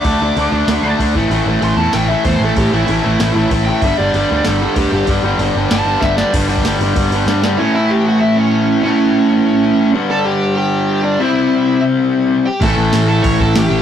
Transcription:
<<
  \new Staff \with { instrumentName = "Lead electric guitar" } { \time 4/4 \key a \mixolydian \tempo 4 = 191 d'''2. r4 | r4 c'''8 a''8 g''8 e''8 c''8 a'8 | g'8 e'8 e'2 r8 g''8 | e''8 d''4. a'4 g'8 g'8 |
r2 a''4 e''8 d''8 | r1 | <cis' cis''>8 <e' e''>8 <g' g''>8 <fis' fis''>8 <e' e''>8 <cis' cis''>4. | <cis' cis''>2.~ <cis' cis''>8 r8 |
<a' a''>8 <g' g''>4 <g' g''>4. <d' d''>8 <e' e''>8~ | <e' e''>4. r2 <g' g''>8 | <a' a''>4. <a' a''>8 <cis'' cis'''>8 <a' a''>8 <g' g''>4 | }
  \new Staff \with { instrumentName = "Distorted electric guitar" } { \time 4/4 \key a \mixolydian r1 | <a, e a cis' e'>2 <a, e a cis' e'>2 | <a, e a cis' e'>2 <a, e a cis' e'>2 | <g, d g b d'>2 <g, d g b d'>2 |
<d g b d'>2 <g, d g b d'>2 | <g, d g b d'>2.~ <g, d g b d'>8 <g, d g b d'>8 | r1 | r1 |
r1 | r1 | <a, e a cis' e'>2~ <a, e a cis' e'>8 <a, e a cis' e'>8 <a, e a cis' e'>4 | }
  \new Staff \with { instrumentName = "Distorted electric guitar" } { \clef bass \time 4/4 \key a \mixolydian <d a d'>8 <d a d'>8 <d a d'>8 <d a d'>8 <d a d'>8 <d a d'>8 <d a d'>8 <a, e a>8 | <a, e a>8 <a, e a>8 <a, e a>8 <a, e a>8 <a, e a>8 <a, e a>8 <a, e a>8 <a, e a>8 | <a, e a>8 <a, e a>8 <a, e a>8 <a, e a>8 <a, e a>8 <a, e a>8 <a, e a>8 <a, e a>8 | <g, d g>8 <g, d g>8 <g, d g>8 <g, d g>8 <g, d g>8 <g, d g>8 <g, d g>8 <g, d g>8 |
<g, d g>8 <g, d g>8 <g, d g>8 <g, d g>8 <g, d g>8 <g, d g>8 <g, d g>8 <g, d g>8 | <g, d g>8 <g, d g>8 <g, d g>8 <g, d g>8 <g, d g>8 <g, d g>8 <g, d g>8 <g, d g>8 | <a, e a>1 | <a, e a>2.~ <a, e a>8 <g, d g>8~ |
<g, d g>2.~ <g, d g>8 <c g c'>8~ | <c g c'>2.~ <c g c'>8 r8 | <a, e a>1 | }
  \new Staff \with { instrumentName = "Distorted electric guitar" } { \clef bass \time 4/4 \key a \mixolydian <d a d'>8 <d a d'>8 <d a d'>8 <d a d'>8 <d a d'>8 <d a d'>8 <d a d'>8 <a, e a>8 | <a, e a>8 <a, e a>8 <a, e a>8 <a, e a>8 <a, e a>8 <a, e a>8 <a, e a>8 <a, e a>8 | <a, e a>8 <a, e a>8 <a, e a>8 <a, e a>8 <a, e a>8 <a, e a>8 <a, e a>8 <a, e a>8 | <g, d g>8 <g, d g>8 <g, d g>8 <g, d g>8 <g, d g>8 <g, d g>8 <g, d g>8 <g, d g>8 |
<g, d g>8 <g, d g>8 <g, d g>8 <g, d g>8 <g, d g>8 <g, d g>8 <g, d g>8 <g, d g>8 | <g, d g>8 <g, d g>8 <g, d g>8 <g, d g>8 <g, d g>8 <g, d g>8 <g, d g>8 <g, d g>8 | r1 | r1 |
r1 | r1 | <a, e a>2.~ <a, e a>8 <a, e a>8 | }
  \new Staff \with { instrumentName = "Picked electric bass" } { \clef bass \time 4/4 \key a \mixolydian d,8 d,8 d,8 d,8 d,8 d,8 d,8 a,,8 | a,,8 a,,8 a,,8 e,8 a,,4 e,8 a,,8 | a,,8 a,,8 a,,8 a,,8 a,,8 a,,8 a,,4 | g,,8 g,,8 g,,8 d,8 g,,4 d,8 g,,8 |
g,,8 g,,8 g,,8 g,,8 g,,8 g,,8 g,,4 | g,,4 g,,8 g,,8 g,,8 g,,8 g,4 | r1 | r1 |
r1 | r1 | a,,8 a,,8 a,,4 a,,8 a,,8 a,,8 a,,8 | }
  \new DrumStaff \with { instrumentName = "Drums" } \drummode { \time 4/4 <cymc bd>4 cymc4 <cymc sn>4 <cymc bd>8 bd8 | cymc4 cymc4 <cymc sn>4 <cymc bd>4 | <cymc bd>4 cymc4 <cymc sn>4 <cymc bd>4 | <cymc bd>4 cymc4 <cymc sn>4 <cymc bd>4 |
<cymc bd>4 cymc4 <cymc sn>4 <bd sn>8 sn8 | <cymc bd>8 cymc16 bd16 <cymc sn>8 cymc8 <cymc bd>8 cymc8 sn8 sn8 | r4 r4 r4 r4 | r4 r4 r4 r4 |
r4 r4 r4 r4 | r4 r4 r4 r4 | <cymc bd>4 <cymc sn>4 <cymc bd>8 bd8 <cymc sn>4 | }
>>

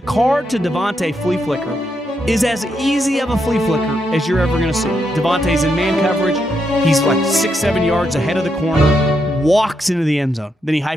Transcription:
<<
  \new Staff \with { instrumentName = "Violin section" } { \time 4/4 \key d \major \tempo 4 = 110 b'8. a'16 b'8. cis''16 d''8. e''16 d''8. cis''16 | b'8. a'16 cis''8. b'16 a'2 | b'8. a'16 b'8. cis''16 d''8. e''16 d''8. bes'16 | cis''4. e''8 a'8. b'16 cis''4 |
d''8 r2. r8 | }
  \new Staff \with { instrumentName = "Violin section" } { \time 4/4 \key d \major b8. a16 b8. cis'16 d'8. e'16 d'8. cis'16 | b8. a16 cis'8. b16 a2 | b8. a16 b8. cis'16 d'8. e'16 d'8. bes16 | cis'4. e'8 a8. b16 cis'4 |
fis'8 r2. r8 | }
  \new Staff \with { instrumentName = "Viola section" } { \time 4/4 \key d \major r4 <a fis'>4 r4 <a fis'>4 | r4 <a g'>4 r4 <a fis'>4 | r4 <g g'>4 r4 <g g'>4 | r4 <g e'>4 r4 <g e'>4 |
<a fis'>8 r2. r8 | }
  \new Staff \with { instrumentName = "Cello section" } { \time 4/4 \key d \major b8. a16 b8. cis'16 d'8. e'16 d'8. cis'16 | b8. a16 cis'8. b16 a2 | b8. a16 b8. cis'16 d'8. e'16 d'8. bes16 | cis'4. e'8 a8. b16 cis'4 |
d8 r2. r8 | }
  \new Staff \with { instrumentName = "Double bass section" } { \clef bass \time 4/4 \key d \major d,4 r4 a,,4 r4 | d,4 r4 d,4 r4 | b,,4 r4 bes,,4 r4 | a,,4 r4 e,,4 r4 |
d,8 r2. r8 | }
>>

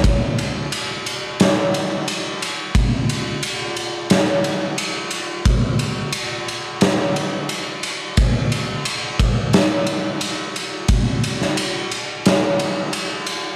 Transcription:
\new DrumStaff \with { instrumentName = "Drums" } \drummode { \time 4/4 \tempo 4 = 88 <bd cymr>8 cymr8 cymr8 cymr8 <cymr sn>8 cymr8 cymr8 cymr8 | <bd cymr>8 cymr8 cymr8 cymr8 <cymr sn>8 cymr8 cymr8 cymr8 | <bd cymr>8 cymr8 cymr8 cymr8 <cymr sn>8 cymr8 cymr8 cymr8 | <bd cymr>8 cymr8 cymr8 <bd cymr>8 <cymr sn>8 cymr8 cymr8 cymr8 |
<bd cymr>8 cymr16 sn16 cymr8 cymr8 <cymr sn>8 cymr8 cymr8 cymr8 | }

